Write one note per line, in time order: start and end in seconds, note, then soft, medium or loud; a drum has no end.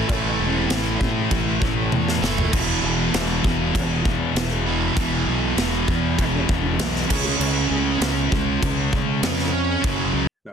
0.00 0.10 E3 medium
0.09 0.36 A1 medium
0.09 2.21 A2 loud
0.09 2.23 E3 loud
0.09 2.21 A3 medium
0.09 kick loud
0.09 crash medium
0.39 0.66 E1 medium
0.70 0.96 A1 medium
0.70 snare loud
0.70 crash medium
1.01 1.27 A2 medium
1.01 kick medium
1.31 1.58 A1 medium
1.31 kick medium
1.31 crash medium
1.62 1.88 A1 medium
1.62 kick medium
1.92 2.19 E2 medium
1.92 high tom medium
2.08 snare medium
2.22 2.49 F#1 loud
2.22 2.52 A2 medium
2.22 2.55 E3 medium
2.22 2.51 A3 medium
2.22 snare medium
2.38 floor tom medium
2.53 2.80 E1 medium
2.53 4.64 E2 medium
2.53 4.65 B2 loud
2.53 4.65 E3 loud
2.53 kick loud
2.53 crash loud
2.83 3.10 E1 medium
3.13 3.40 E1 medium
3.13 snare loud
3.13 crash medium
3.44 3.71 E1 medium
3.44 kick medium
3.75 4.02 E1 medium
3.75 kick medium
3.75 crash medium
4.05 4.32 E2 medium
4.05 kick medium
4.35 4.88 E1 loud
4.35 snare loud
4.35 crash medium
4.66 4.95 E2 medium
4.66 4.95 B2 medium
4.66 4.95 E3 medium
4.96 5.23 E1 medium
4.96 7.08 E2 medium
4.96 7.08 B2 loud
4.96 7.09 E3 loud
4.96 kick loud
4.96 crash medium
5.26 5.53 B1 medium
5.57 5.84 E1 medium
5.57 snare loud
5.57 crash medium
5.88 6.15 E2 loud
5.88 kick medium
6.18 6.45 E1 medium
6.18 kick medium
6.18 crash medium
6.49 6.76 E1 medium
6.49 kick loud
6.78 7.05 B1 loud
6.78 snare loud
6.78 crash medium
6.96 snare soft
7.10 7.36 C#2 medium
7.10 9.21 C#3 medium
7.10 9.22 G#3 medium
7.10 9.25 C#4 medium
7.10 kick loud
7.10 crash loud
7.39 7.66 C#2 medium
7.39 crash medium
7.71 7.97 C#2 loud
8.01 8.27 C#2 medium
8.01 snare loud
8.01 crash medium
8.32 8.58 C#2 medium
8.32 kick medium
8.63 8.89 C#2 loud
8.63 kick medium
8.63 crash medium
8.93 9.19 C#3 medium
8.93 kick loud
9.22 9.75 F2 medium
9.22 9.51 C#3 medium
9.22 9.52 G#3 medium
9.22 10.27 C#4 loud
9.22 snare loud
9.22 crash medium
9.39 snare soft
9.84 10.10 F#1 medium
9.84 10.27 F#2 loud
9.84 10.27 C#3 loud
9.84 10.27 F#3 loud
9.84 kick loud
9.84 crash medium
10.13 10.27 C#2 medium